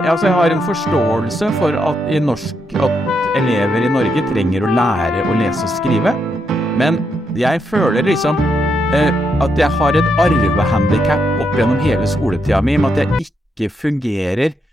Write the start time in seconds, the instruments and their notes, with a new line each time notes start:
Already playing: steel-string acoustic guitar D3 F3, trumpet F4
0.22 steel-string acoustic guitar D3 F3 D4 F4 A4
0.54 steel-string acoustic guitar D3 F3, trumpet D4
0.68 steel-string acoustic guitar D3 F3
0.85 steel-string acoustic guitar G2 D3 G3 B3 D4 G4
1.32 steel-string acoustic guitar G2 D3 G3
1.48 steel-string acoustic guitar G2 D3 G3 B3 D4 G4
2.11 steel-string acoustic guitar G2 D3 G3
2.27 steel-string acoustic guitar G2 D3 G3
2.42 steel-string acoustic guitar G2 D3 G3
2.74 steel-string acoustic guitar G2 D3 G3 B3 D4 G4
3.05 steel-string acoustic guitar G2 D3 G3, trumpet B4
3.21 steel-string acoustic guitar G2 D3 G3
3.37 steel-string acoustic guitar C3 G3 C4 E4 G4, trumpet A4
3.84 steel-string acoustic guitar C3 G3
4.00 steel-string acoustic guitar C3 G3 C4 E4 G4
4.46 steel-string acoustic guitar C3 G3
4.62 steel-string acoustic guitar C3 G3, trumpet G4
4.77 steel-string acoustic guitar C3 G3
4.93 steel-string acoustic guitar C3 G3, trumpet F4
5.24 steel-string acoustic guitar C3 G3 C4 G4
5.55 steel-string acoustic guitar C3 G3, trumpet E4
5.71 steel-string acoustic guitar C3 G3
5.86 steel-string acoustic guitar A2 E3 A3 C4 E4 B4
6.33 steel-string acoustic guitar A2 E3 A3
6.48 steel-string acoustic guitar A2 E3 A3 C4 E4 B4
6.96 steel-string acoustic guitar A2 E3 A3
7.11 steel-string acoustic guitar A2 E3 A3
7.27 steel-string acoustic guitar A2 E3 A3
7.42 steel-string acoustic guitar A2 E3 A3
7.74 steel-string acoustic guitar A2 E3 A3 C4 E4 B4
8.06 steel-string acoustic guitar A2 E3 A3, trumpet G4
8.22 steel-string acoustic guitar A2 E3 A3
8.37 fingered electric bass D2, steel-string acoustic guitar D3 F3 D4 F4 A4, trumpet A4
8.68 steel-string acoustic guitar D3 F3
8.84 steel-string acoustic guitar D3 F3
9.00 steel-string acoustic guitar D3 F3 D4 F4 A4
9.33 fingered electric bass D2
9.64 steel-string acoustic guitar D3 F3, trumpet D5
9.80 steel-string acoustic guitar D3 F3
9.95 fingered electric bass A1, steel-string acoustic guitar D3 F3
10.26 fingered electric bass D2, steel-string acoustic guitar D3 F3 D4 F4 A4
10.57 fingered electric bass F1, steel-string acoustic guitar D3 F3, trumpet C5
10.73 steel-string acoustic guitar D3 F3
10.89 fingered electric bass G1, steel-string acoustic guitar G2 D3 G3 B3 D4 G4, trumpet B4
11.35 steel-string acoustic guitar G2 D3 G3
11.52 steel-string acoustic guitar G2 D3 G3 B3 D4 G4
11.84 fingered electric bass G1
12.14 steel-string acoustic guitar G2 D3 G3
12.29 steel-string acoustic guitar G2 D3 G3
12.46 fingered electric bass D2, steel-string acoustic guitar G2 D3 G3
12.76 steel-string acoustic guitar G2 D3 G3 B3 D4 G4, fingered electric bass G2
13.09 fingered electric bass B1, steel-string acoustic guitar G2 D3 G3, trumpet B4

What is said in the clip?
Altså, jeg har en forståelse for at, i norsk, at elever i Norge trenger å lære å lese og skrive, men jeg føler liksom eh, at jeg har et arvehandikap opp gjennom hele skoletida mi med at jeg ikke fungerer